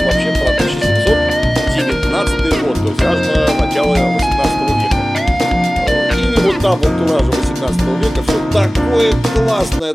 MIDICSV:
0, 0, Header, 1, 6, 480
1, 0, Start_track
1, 0, Tempo, 480000
1, 1076, Time_signature, 4, 2, 24, 8
1, 9795, End_track
2, 0, Start_track
2, 0, Title_t, "Lead electric guitar"
2, 0, Program_c, 0, 29
2, 98, Note_on_c, 0, 75, 90
2, 478, Note_off_c, 0, 75, 0
2, 478, Note_on_c, 0, 74, 90
2, 579, Note_on_c, 0, 72, 79
2, 602, Note_off_c, 0, 74, 0
2, 646, Note_off_c, 0, 72, 0
2, 816, Note_on_c, 0, 74, 79
2, 1272, Note_off_c, 0, 74, 0
2, 1296, Note_on_c, 0, 75, 82
2, 1782, Note_on_c, 0, 72, 73
2, 1801, Note_off_c, 0, 75, 0
2, 1900, Note_off_c, 0, 72, 0
2, 1904, Note_on_c, 0, 70, 64
2, 2590, Note_off_c, 0, 70, 0
2, 3016, Note_on_c, 0, 72, 83
2, 3491, Note_on_c, 0, 79, 84
2, 3500, Note_off_c, 0, 72, 0
2, 3970, Note_on_c, 0, 77, 89
2, 3978, Note_off_c, 0, 79, 0
2, 4210, Note_off_c, 0, 77, 0
2, 4224, Note_on_c, 0, 80, 92
2, 4918, Note_off_c, 0, 80, 0
2, 4922, Note_on_c, 0, 79, 88
2, 5149, Note_on_c, 0, 77, 82
2, 5166, Note_off_c, 0, 79, 0
2, 5874, Note_off_c, 0, 77, 0
2, 5878, Note_on_c, 0, 74, 74
2, 6099, Note_on_c, 0, 70, 64
2, 6125, Note_off_c, 0, 74, 0
2, 6554, Note_off_c, 0, 70, 0
2, 9795, End_track
3, 0, Start_track
3, 0, Title_t, "Grand piano"
3, 0, Program_c, 1, 0
3, 118, Note_on_c, 1, 48, 55
3, 129, Note_on_c, 1, 53, 49
3, 132, Note_on_c, 1, 58, 51
3, 138, Note_on_c, 1, 63, 63
3, 496, Note_off_c, 1, 48, 0
3, 501, Note_off_c, 1, 53, 0
3, 503, Note_off_c, 1, 58, 0
3, 506, Note_off_c, 1, 63, 0
3, 590, Note_on_c, 1, 48, 61
3, 595, Note_on_c, 1, 53, 61
3, 603, Note_on_c, 1, 58, 60
3, 610, Note_on_c, 1, 65, 76
3, 971, Note_off_c, 1, 48, 0
3, 974, Note_off_c, 1, 53, 0
3, 978, Note_off_c, 1, 58, 0
3, 982, Note_off_c, 1, 65, 0
3, 1069, Note_on_c, 1, 48, 70
3, 1069, Note_on_c, 1, 53, 65
3, 1083, Note_on_c, 1, 58, 66
3, 1085, Note_on_c, 1, 62, 84
3, 1451, Note_off_c, 1, 48, 0
3, 1451, Note_off_c, 1, 53, 0
3, 1458, Note_off_c, 1, 58, 0
3, 1459, Note_off_c, 1, 62, 0
3, 1558, Note_on_c, 1, 48, 61
3, 1565, Note_on_c, 1, 53, 54
3, 1571, Note_on_c, 1, 58, 54
3, 1578, Note_on_c, 1, 62, 69
3, 1935, Note_off_c, 1, 48, 0
3, 1939, Note_off_c, 1, 53, 0
3, 1942, Note_off_c, 1, 58, 0
3, 1945, Note_off_c, 1, 62, 0
3, 2023, Note_on_c, 1, 48, 54
3, 2031, Note_on_c, 1, 53, 51
3, 2037, Note_on_c, 1, 58, 54
3, 2041, Note_on_c, 1, 62, 60
3, 2408, Note_off_c, 1, 48, 0
3, 2412, Note_off_c, 1, 53, 0
3, 2415, Note_off_c, 1, 58, 0
3, 2417, Note_off_c, 1, 62, 0
3, 2506, Note_on_c, 1, 48, 77
3, 2509, Note_on_c, 1, 53, 74
3, 2517, Note_on_c, 1, 58, 73
3, 2522, Note_on_c, 1, 63, 88
3, 2889, Note_off_c, 1, 48, 0
3, 2891, Note_off_c, 1, 53, 0
3, 2895, Note_off_c, 1, 58, 0
3, 2898, Note_off_c, 1, 63, 0
3, 2979, Note_on_c, 1, 48, 73
3, 2984, Note_on_c, 1, 53, 64
3, 2994, Note_on_c, 1, 58, 63
3, 2996, Note_on_c, 1, 63, 75
3, 3366, Note_off_c, 1, 48, 0
3, 3369, Note_off_c, 1, 53, 0
3, 3374, Note_off_c, 1, 58, 0
3, 3375, Note_off_c, 1, 63, 0
3, 3463, Note_on_c, 1, 48, 59
3, 3469, Note_on_c, 1, 53, 57
3, 3476, Note_on_c, 1, 58, 54
3, 3484, Note_on_c, 1, 63, 65
3, 3848, Note_off_c, 1, 48, 0
3, 3851, Note_off_c, 1, 53, 0
3, 3854, Note_off_c, 1, 58, 0
3, 3858, Note_off_c, 1, 63, 0
3, 3945, Note_on_c, 1, 48, 53
3, 3956, Note_on_c, 1, 53, 52
3, 3961, Note_on_c, 1, 58, 52
3, 3963, Note_on_c, 1, 63, 62
3, 4329, Note_off_c, 1, 48, 0
3, 4334, Note_off_c, 1, 53, 0
3, 4337, Note_off_c, 1, 58, 0
3, 4338, Note_off_c, 1, 63, 0
3, 4425, Note_on_c, 1, 48, 69
3, 4428, Note_on_c, 1, 53, 65
3, 4434, Note_on_c, 1, 58, 58
3, 4440, Note_on_c, 1, 63, 80
3, 4809, Note_off_c, 1, 48, 0
3, 4810, Note_off_c, 1, 53, 0
3, 4814, Note_off_c, 1, 58, 0
3, 4817, Note_off_c, 1, 63, 0
3, 4901, Note_on_c, 1, 48, 72
3, 4905, Note_on_c, 1, 53, 61
3, 4916, Note_on_c, 1, 58, 64
3, 4920, Note_on_c, 1, 62, 79
3, 5287, Note_off_c, 1, 48, 0
3, 5289, Note_off_c, 1, 53, 0
3, 5295, Note_off_c, 1, 58, 0
3, 5297, Note_off_c, 1, 62, 0
3, 5391, Note_on_c, 1, 48, 64
3, 5399, Note_on_c, 1, 53, 56
3, 5402, Note_on_c, 1, 58, 55
3, 5412, Note_on_c, 1, 62, 67
3, 5773, Note_off_c, 1, 48, 0
3, 5776, Note_off_c, 1, 53, 0
3, 5778, Note_off_c, 1, 58, 0
3, 5783, Note_off_c, 1, 62, 0
3, 5883, Note_on_c, 1, 48, 53
3, 5883, Note_on_c, 1, 53, 51
3, 5892, Note_on_c, 1, 58, 49
3, 5899, Note_on_c, 1, 62, 61
3, 6258, Note_off_c, 1, 48, 0
3, 6258, Note_off_c, 1, 53, 0
3, 6263, Note_off_c, 1, 58, 0
3, 6267, Note_off_c, 1, 62, 0
3, 6351, Note_on_c, 1, 48, 65
3, 6360, Note_on_c, 1, 53, 64
3, 6365, Note_on_c, 1, 58, 65
3, 6370, Note_on_c, 1, 62, 76
3, 6732, Note_off_c, 1, 48, 0
3, 6737, Note_off_c, 1, 53, 0
3, 6740, Note_off_c, 1, 58, 0
3, 6742, Note_off_c, 1, 62, 0
3, 6831, Note_on_c, 1, 48, 91
3, 6834, Note_on_c, 1, 53, 73
3, 6842, Note_on_c, 1, 58, 79
3, 6844, Note_on_c, 1, 63, 93
3, 7213, Note_off_c, 1, 48, 0
3, 7214, Note_off_c, 1, 53, 0
3, 7218, Note_off_c, 1, 58, 0
3, 7220, Note_off_c, 1, 63, 0
3, 7312, Note_on_c, 1, 48, 74
3, 7320, Note_on_c, 1, 53, 61
3, 7327, Note_on_c, 1, 58, 64
3, 7331, Note_on_c, 1, 62, 79
3, 7693, Note_off_c, 1, 48, 0
3, 7697, Note_off_c, 1, 53, 0
3, 7701, Note_off_c, 1, 58, 0
3, 7703, Note_off_c, 1, 62, 0
3, 7786, Note_on_c, 1, 48, 68
3, 7796, Note_on_c, 1, 53, 60
3, 7801, Note_on_c, 1, 58, 61
3, 7803, Note_on_c, 1, 62, 78
3, 8171, Note_off_c, 1, 48, 0
3, 8175, Note_off_c, 1, 53, 0
3, 8178, Note_off_c, 1, 58, 0
3, 8179, Note_off_c, 1, 62, 0
3, 8275, Note_on_c, 1, 48, 80
3, 8278, Note_on_c, 1, 53, 75
3, 8284, Note_on_c, 1, 58, 72
3, 8288, Note_on_c, 1, 63, 91
3, 8655, Note_off_c, 1, 48, 0
3, 8656, Note_off_c, 1, 53, 0
3, 8660, Note_off_c, 1, 58, 0
3, 8662, Note_off_c, 1, 63, 0
3, 8756, Note_on_c, 1, 48, 90
3, 8759, Note_on_c, 1, 53, 81
3, 8761, Note_on_c, 1, 58, 77
3, 8769, Note_on_c, 1, 62, 101
3, 9135, Note_off_c, 1, 48, 0
3, 9137, Note_off_c, 1, 53, 0
3, 9138, Note_off_c, 1, 58, 0
3, 9142, Note_off_c, 1, 62, 0
3, 9234, Note_on_c, 1, 48, 79
3, 9236, Note_on_c, 1, 53, 70
3, 9247, Note_on_c, 1, 58, 66
3, 9252, Note_on_c, 1, 65, 82
3, 9614, Note_off_c, 1, 48, 0
3, 9615, Note_off_c, 1, 53, 0
3, 9621, Note_off_c, 1, 58, 0
3, 9623, Note_off_c, 1, 65, 0
3, 9712, Note_on_c, 1, 48, 65
3, 9720, Note_on_c, 1, 53, 59
3, 9721, Note_on_c, 1, 58, 62
3, 9727, Note_on_c, 1, 62, 78
3, 9795, Note_off_c, 1, 48, 0
3, 9795, Note_off_c, 1, 53, 0
3, 9795, Note_off_c, 1, 58, 0
3, 9795, Note_off_c, 1, 62, 0
3, 9795, End_track
4, 0, Start_track
4, 0, Title_t, "Upright bass"
4, 0, Program_c, 2, 32
4, 0, Note_on_c, 2, 53, 72
4, 349, Note_off_c, 2, 53, 0
4, 349, Note_on_c, 2, 50, 73
4, 466, Note_off_c, 2, 50, 0
4, 592, Note_on_c, 2, 50, 82
4, 708, Note_off_c, 2, 50, 0
4, 837, Note_on_c, 2, 44, 90
4, 950, Note_off_c, 2, 44, 0
4, 1067, Note_on_c, 2, 39, 82
4, 1296, Note_off_c, 2, 39, 0
4, 1431, Note_on_c, 2, 34, 80
4, 1545, Note_off_c, 2, 34, 0
4, 1671, Note_on_c, 2, 48, 70
4, 1785, Note_off_c, 2, 48, 0
4, 1917, Note_on_c, 2, 51, 72
4, 2271, Note_off_c, 2, 51, 0
4, 2271, Note_on_c, 2, 48, 77
4, 2387, Note_off_c, 2, 48, 0
4, 2511, Note_on_c, 2, 48, 81
4, 2627, Note_off_c, 2, 48, 0
4, 2753, Note_on_c, 2, 43, 87
4, 2868, Note_off_c, 2, 43, 0
4, 2990, Note_on_c, 2, 41, 79
4, 3218, Note_off_c, 2, 41, 0
4, 3351, Note_on_c, 2, 36, 76
4, 3465, Note_off_c, 2, 36, 0
4, 3592, Note_on_c, 2, 50, 73
4, 3706, Note_off_c, 2, 50, 0
4, 3838, Note_on_c, 2, 53, 73
4, 4194, Note_off_c, 2, 53, 0
4, 4194, Note_on_c, 2, 50, 71
4, 4308, Note_off_c, 2, 50, 0
4, 4448, Note_on_c, 2, 50, 85
4, 4556, Note_off_c, 2, 50, 0
4, 4681, Note_on_c, 2, 44, 86
4, 4792, Note_off_c, 2, 44, 0
4, 4914, Note_on_c, 2, 43, 81
4, 5140, Note_off_c, 2, 43, 0
4, 5276, Note_on_c, 2, 38, 81
4, 5388, Note_off_c, 2, 38, 0
4, 5512, Note_on_c, 2, 53, 72
4, 5626, Note_off_c, 2, 53, 0
4, 5760, Note_on_c, 2, 55, 72
4, 6114, Note_off_c, 2, 55, 0
4, 6114, Note_on_c, 2, 53, 75
4, 6229, Note_off_c, 2, 53, 0
4, 6355, Note_on_c, 2, 53, 87
4, 6470, Note_off_c, 2, 53, 0
4, 6599, Note_on_c, 2, 46, 85
4, 6712, Note_off_c, 2, 46, 0
4, 6831, Note_on_c, 2, 41, 82
4, 7059, Note_off_c, 2, 41, 0
4, 7195, Note_on_c, 2, 36, 78
4, 7308, Note_off_c, 2, 36, 0
4, 7433, Note_on_c, 2, 50, 65
4, 7547, Note_off_c, 2, 50, 0
4, 7674, Note_on_c, 2, 53, 70
4, 8031, Note_off_c, 2, 53, 0
4, 8031, Note_on_c, 2, 50, 77
4, 8148, Note_off_c, 2, 50, 0
4, 8272, Note_on_c, 2, 50, 83
4, 8388, Note_off_c, 2, 50, 0
4, 8510, Note_on_c, 2, 44, 87
4, 8628, Note_off_c, 2, 44, 0
4, 8753, Note_on_c, 2, 39, 79
4, 8980, Note_off_c, 2, 39, 0
4, 9114, Note_on_c, 2, 34, 75
4, 9228, Note_off_c, 2, 34, 0
4, 9356, Note_on_c, 2, 48, 77
4, 9469, Note_off_c, 2, 48, 0
4, 9598, Note_on_c, 2, 51, 73
4, 9795, Note_off_c, 2, 51, 0
4, 9795, End_track
5, 0, Start_track
5, 0, Title_t, "Muted upright bass strokes"
5, 714, Note_on_c, 9, 29, 35
5, 814, Note_off_c, 9, 29, 0
5, 2638, Note_on_c, 9, 29, 33
5, 2738, Note_off_c, 9, 29, 0
5, 4562, Note_on_c, 9, 29, 35
5, 4662, Note_off_c, 9, 29, 0
5, 6486, Note_on_c, 9, 29, 33
5, 6586, Note_off_c, 9, 29, 0
5, 8396, Note_on_c, 9, 29, 36
5, 8496, Note_off_c, 9, 29, 0
5, 9795, End_track
6, 0, Start_track
6, 0, Title_t, "Drums"
6, 0, Note_on_c, 9, 51, 51
6, 97, Note_off_c, 9, 51, 0
6, 111, Note_on_c, 9, 44, 71
6, 111, Note_on_c, 9, 51, 79
6, 112, Note_on_c, 9, 36, 66
6, 211, Note_off_c, 9, 44, 0
6, 211, Note_off_c, 9, 51, 0
6, 212, Note_off_c, 9, 36, 0
6, 348, Note_on_c, 9, 44, 79
6, 348, Note_on_c, 9, 51, 57
6, 351, Note_on_c, 9, 36, 71
6, 448, Note_off_c, 9, 44, 0
6, 448, Note_off_c, 9, 51, 0
6, 451, Note_off_c, 9, 36, 0
6, 468, Note_on_c, 9, 51, 55
6, 471, Note_on_c, 9, 36, 68
6, 568, Note_off_c, 9, 51, 0
6, 571, Note_off_c, 9, 36, 0
6, 588, Note_on_c, 9, 44, 65
6, 588, Note_on_c, 9, 51, 70
6, 599, Note_on_c, 9, 38, 96
6, 688, Note_off_c, 9, 44, 0
6, 688, Note_off_c, 9, 51, 0
6, 699, Note_off_c, 9, 38, 0
6, 723, Note_on_c, 9, 38, 29
6, 823, Note_off_c, 9, 38, 0
6, 826, Note_on_c, 9, 44, 72
6, 826, Note_on_c, 9, 51, 55
6, 926, Note_off_c, 9, 44, 0
6, 926, Note_off_c, 9, 51, 0
6, 952, Note_on_c, 9, 51, 53
6, 1052, Note_off_c, 9, 51, 0
6, 1068, Note_on_c, 9, 44, 72
6, 1068, Note_on_c, 9, 51, 72
6, 1070, Note_on_c, 9, 36, 89
6, 1168, Note_off_c, 9, 44, 0
6, 1168, Note_off_c, 9, 51, 0
6, 1170, Note_off_c, 9, 36, 0
6, 1310, Note_on_c, 9, 44, 71
6, 1310, Note_on_c, 9, 51, 52
6, 1410, Note_off_c, 9, 44, 0
6, 1410, Note_off_c, 9, 51, 0
6, 1430, Note_on_c, 9, 51, 50
6, 1432, Note_on_c, 9, 36, 69
6, 1530, Note_off_c, 9, 51, 0
6, 1532, Note_off_c, 9, 36, 0
6, 1552, Note_on_c, 9, 44, 69
6, 1552, Note_on_c, 9, 51, 68
6, 1564, Note_on_c, 9, 38, 92
6, 1652, Note_off_c, 9, 44, 0
6, 1652, Note_off_c, 9, 51, 0
6, 1664, Note_off_c, 9, 38, 0
6, 1674, Note_on_c, 9, 36, 70
6, 1774, Note_off_c, 9, 36, 0
6, 1791, Note_on_c, 9, 44, 71
6, 1791, Note_on_c, 9, 51, 52
6, 1891, Note_off_c, 9, 44, 0
6, 1891, Note_off_c, 9, 51, 0
6, 1916, Note_on_c, 9, 51, 53
6, 2016, Note_off_c, 9, 51, 0
6, 2030, Note_on_c, 9, 36, 67
6, 2030, Note_on_c, 9, 44, 72
6, 2030, Note_on_c, 9, 51, 68
6, 2130, Note_off_c, 9, 36, 0
6, 2130, Note_off_c, 9, 44, 0
6, 2130, Note_off_c, 9, 51, 0
6, 2266, Note_on_c, 9, 44, 75
6, 2266, Note_on_c, 9, 51, 56
6, 2269, Note_on_c, 9, 36, 67
6, 2366, Note_off_c, 9, 44, 0
6, 2366, Note_off_c, 9, 51, 0
6, 2369, Note_off_c, 9, 36, 0
6, 2391, Note_on_c, 9, 36, 64
6, 2491, Note_off_c, 9, 36, 0
6, 2506, Note_on_c, 9, 44, 70
6, 2506, Note_on_c, 9, 51, 71
6, 2517, Note_on_c, 9, 38, 90
6, 2606, Note_off_c, 9, 44, 0
6, 2606, Note_off_c, 9, 51, 0
6, 2617, Note_off_c, 9, 38, 0
6, 2748, Note_on_c, 9, 44, 72
6, 2748, Note_on_c, 9, 51, 51
6, 2848, Note_off_c, 9, 44, 0
6, 2848, Note_off_c, 9, 51, 0
6, 2869, Note_on_c, 9, 51, 52
6, 2969, Note_off_c, 9, 51, 0
6, 2988, Note_on_c, 9, 44, 73
6, 2988, Note_on_c, 9, 51, 67
6, 2990, Note_on_c, 9, 36, 96
6, 3088, Note_off_c, 9, 44, 0
6, 3088, Note_off_c, 9, 51, 0
6, 3090, Note_off_c, 9, 36, 0
6, 3230, Note_on_c, 9, 44, 72
6, 3230, Note_on_c, 9, 51, 50
6, 3330, Note_off_c, 9, 44, 0
6, 3330, Note_off_c, 9, 51, 0
6, 3351, Note_on_c, 9, 36, 69
6, 3451, Note_off_c, 9, 36, 0
6, 3468, Note_on_c, 9, 44, 72
6, 3468, Note_on_c, 9, 51, 67
6, 3479, Note_on_c, 9, 38, 88
6, 3568, Note_off_c, 9, 44, 0
6, 3568, Note_off_c, 9, 51, 0
6, 3579, Note_off_c, 9, 38, 0
6, 3592, Note_on_c, 9, 36, 67
6, 3692, Note_off_c, 9, 36, 0
6, 3706, Note_on_c, 9, 44, 76
6, 3706, Note_on_c, 9, 51, 54
6, 3717, Note_on_c, 9, 38, 26
6, 3806, Note_off_c, 9, 44, 0
6, 3806, Note_off_c, 9, 51, 0
6, 3817, Note_off_c, 9, 38, 0
6, 3832, Note_on_c, 9, 51, 52
6, 3932, Note_off_c, 9, 51, 0
6, 3953, Note_on_c, 9, 36, 68
6, 3956, Note_on_c, 9, 44, 73
6, 3956, Note_on_c, 9, 51, 72
6, 4053, Note_off_c, 9, 36, 0
6, 4056, Note_off_c, 9, 44, 0
6, 4056, Note_off_c, 9, 51, 0
6, 4193, Note_on_c, 9, 36, 72
6, 4195, Note_on_c, 9, 44, 78
6, 4195, Note_on_c, 9, 51, 60
6, 4293, Note_off_c, 9, 36, 0
6, 4295, Note_off_c, 9, 44, 0
6, 4295, Note_off_c, 9, 51, 0
6, 4314, Note_on_c, 9, 36, 62
6, 4317, Note_on_c, 9, 51, 57
6, 4414, Note_off_c, 9, 36, 0
6, 4417, Note_off_c, 9, 51, 0
6, 4436, Note_on_c, 9, 44, 70
6, 4436, Note_on_c, 9, 51, 72
6, 4447, Note_on_c, 9, 38, 91
6, 4536, Note_off_c, 9, 44, 0
6, 4536, Note_off_c, 9, 51, 0
6, 4547, Note_off_c, 9, 38, 0
6, 4675, Note_on_c, 9, 44, 72
6, 4675, Note_on_c, 9, 51, 57
6, 4775, Note_off_c, 9, 44, 0
6, 4775, Note_off_c, 9, 51, 0
6, 4798, Note_on_c, 9, 51, 56
6, 4898, Note_off_c, 9, 51, 0
6, 4914, Note_on_c, 9, 36, 97
6, 4914, Note_on_c, 9, 44, 71
6, 4914, Note_on_c, 9, 51, 70
6, 5014, Note_off_c, 9, 36, 0
6, 5014, Note_off_c, 9, 44, 0
6, 5014, Note_off_c, 9, 51, 0
6, 5155, Note_on_c, 9, 44, 72
6, 5155, Note_on_c, 9, 51, 53
6, 5255, Note_off_c, 9, 44, 0
6, 5255, Note_off_c, 9, 51, 0
6, 5276, Note_on_c, 9, 36, 75
6, 5279, Note_on_c, 9, 51, 52
6, 5376, Note_off_c, 9, 36, 0
6, 5379, Note_off_c, 9, 51, 0
6, 5394, Note_on_c, 9, 44, 70
6, 5394, Note_on_c, 9, 51, 75
6, 5405, Note_on_c, 9, 38, 94
6, 5494, Note_off_c, 9, 44, 0
6, 5494, Note_off_c, 9, 51, 0
6, 5505, Note_off_c, 9, 38, 0
6, 5513, Note_on_c, 9, 36, 68
6, 5613, Note_off_c, 9, 36, 0
6, 5635, Note_on_c, 9, 44, 72
6, 5635, Note_on_c, 9, 51, 53
6, 5735, Note_off_c, 9, 44, 0
6, 5735, Note_off_c, 9, 51, 0
6, 5759, Note_on_c, 9, 51, 53
6, 5859, Note_off_c, 9, 51, 0
6, 5874, Note_on_c, 9, 36, 62
6, 5877, Note_on_c, 9, 44, 70
6, 5877, Note_on_c, 9, 51, 73
6, 5974, Note_off_c, 9, 36, 0
6, 5977, Note_off_c, 9, 44, 0
6, 5977, Note_off_c, 9, 51, 0
6, 6112, Note_on_c, 9, 36, 71
6, 6116, Note_on_c, 9, 44, 77
6, 6116, Note_on_c, 9, 51, 52
6, 6126, Note_on_c, 9, 38, 27
6, 6212, Note_off_c, 9, 36, 0
6, 6216, Note_off_c, 9, 44, 0
6, 6216, Note_off_c, 9, 51, 0
6, 6226, Note_off_c, 9, 38, 0
6, 6234, Note_on_c, 9, 36, 68
6, 6334, Note_off_c, 9, 36, 0
6, 6360, Note_on_c, 9, 44, 73
6, 6360, Note_on_c, 9, 51, 67
6, 6371, Note_on_c, 9, 38, 87
6, 6460, Note_off_c, 9, 44, 0
6, 6460, Note_off_c, 9, 51, 0
6, 6471, Note_off_c, 9, 38, 0
6, 6495, Note_on_c, 9, 38, 28
6, 6595, Note_off_c, 9, 38, 0
6, 6600, Note_on_c, 9, 44, 67
6, 6600, Note_on_c, 9, 51, 51
6, 6700, Note_off_c, 9, 44, 0
6, 6700, Note_off_c, 9, 51, 0
6, 6719, Note_on_c, 9, 51, 53
6, 6819, Note_off_c, 9, 51, 0
6, 6832, Note_on_c, 9, 36, 96
6, 6838, Note_on_c, 9, 44, 69
6, 6838, Note_on_c, 9, 51, 64
6, 6932, Note_off_c, 9, 36, 0
6, 6938, Note_off_c, 9, 44, 0
6, 6938, Note_off_c, 9, 51, 0
6, 7072, Note_on_c, 9, 44, 71
6, 7072, Note_on_c, 9, 51, 48
6, 7172, Note_off_c, 9, 44, 0
6, 7172, Note_off_c, 9, 51, 0
6, 7193, Note_on_c, 9, 36, 71
6, 7293, Note_off_c, 9, 36, 0
6, 7317, Note_on_c, 9, 44, 68
6, 7317, Note_on_c, 9, 51, 65
6, 7328, Note_on_c, 9, 38, 94
6, 7417, Note_off_c, 9, 44, 0
6, 7417, Note_off_c, 9, 51, 0
6, 7428, Note_off_c, 9, 38, 0
6, 7433, Note_on_c, 9, 36, 70
6, 7533, Note_off_c, 9, 36, 0
6, 7554, Note_on_c, 9, 44, 77
6, 7554, Note_on_c, 9, 51, 55
6, 7654, Note_off_c, 9, 44, 0
6, 7654, Note_off_c, 9, 51, 0
6, 7675, Note_on_c, 9, 51, 53
6, 7775, Note_off_c, 9, 51, 0
6, 7788, Note_on_c, 9, 44, 76
6, 7788, Note_on_c, 9, 51, 68
6, 7789, Note_on_c, 9, 36, 64
6, 7888, Note_off_c, 9, 44, 0
6, 7888, Note_off_c, 9, 51, 0
6, 7889, Note_off_c, 9, 36, 0
6, 8031, Note_on_c, 9, 36, 71
6, 8032, Note_on_c, 9, 44, 80
6, 8032, Note_on_c, 9, 51, 57
6, 8043, Note_on_c, 9, 38, 29
6, 8131, Note_off_c, 9, 36, 0
6, 8132, Note_off_c, 9, 44, 0
6, 8132, Note_off_c, 9, 51, 0
6, 8143, Note_off_c, 9, 38, 0
6, 8153, Note_on_c, 9, 36, 68
6, 8154, Note_on_c, 9, 51, 53
6, 8253, Note_off_c, 9, 36, 0
6, 8254, Note_off_c, 9, 51, 0
6, 8275, Note_on_c, 9, 44, 66
6, 8275, Note_on_c, 9, 51, 70
6, 8286, Note_on_c, 9, 38, 99
6, 8375, Note_off_c, 9, 44, 0
6, 8375, Note_off_c, 9, 51, 0
6, 8386, Note_off_c, 9, 38, 0
6, 8514, Note_on_c, 9, 44, 68
6, 8514, Note_on_c, 9, 51, 57
6, 8614, Note_off_c, 9, 44, 0
6, 8614, Note_off_c, 9, 51, 0
6, 8634, Note_on_c, 9, 51, 53
6, 8734, Note_off_c, 9, 51, 0
6, 8752, Note_on_c, 9, 44, 71
6, 8752, Note_on_c, 9, 51, 72
6, 8753, Note_on_c, 9, 36, 89
6, 8852, Note_off_c, 9, 44, 0
6, 8852, Note_off_c, 9, 51, 0
6, 8853, Note_off_c, 9, 36, 0
6, 8995, Note_on_c, 9, 44, 74
6, 8995, Note_on_c, 9, 51, 52
6, 9095, Note_off_c, 9, 44, 0
6, 9095, Note_off_c, 9, 51, 0
6, 9116, Note_on_c, 9, 36, 72
6, 9119, Note_on_c, 9, 51, 56
6, 9216, Note_off_c, 9, 36, 0
6, 9219, Note_off_c, 9, 51, 0
6, 9237, Note_on_c, 9, 44, 74
6, 9237, Note_on_c, 9, 51, 71
6, 9248, Note_on_c, 9, 38, 92
6, 9337, Note_off_c, 9, 44, 0
6, 9337, Note_off_c, 9, 51, 0
6, 9348, Note_off_c, 9, 38, 0
6, 9358, Note_on_c, 9, 36, 68
6, 9458, Note_off_c, 9, 36, 0
6, 9481, Note_on_c, 9, 44, 80
6, 9481, Note_on_c, 9, 51, 59
6, 9581, Note_off_c, 9, 44, 0
6, 9581, Note_off_c, 9, 51, 0
6, 9603, Note_on_c, 9, 51, 58
6, 9614, Note_on_c, 9, 38, 28
6, 9703, Note_off_c, 9, 51, 0
6, 9714, Note_off_c, 9, 38, 0
6, 9718, Note_on_c, 9, 36, 68
6, 9718, Note_on_c, 9, 44, 77
6, 9718, Note_on_c, 9, 51, 73
6, 9795, Note_off_c, 9, 36, 0
6, 9795, Note_off_c, 9, 44, 0
6, 9795, Note_off_c, 9, 51, 0
6, 9795, End_track
0, 0, End_of_file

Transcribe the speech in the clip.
вообще про 1719 год, то есть аж на начало 18 века. И вот там в антураже 18 века все такое классное,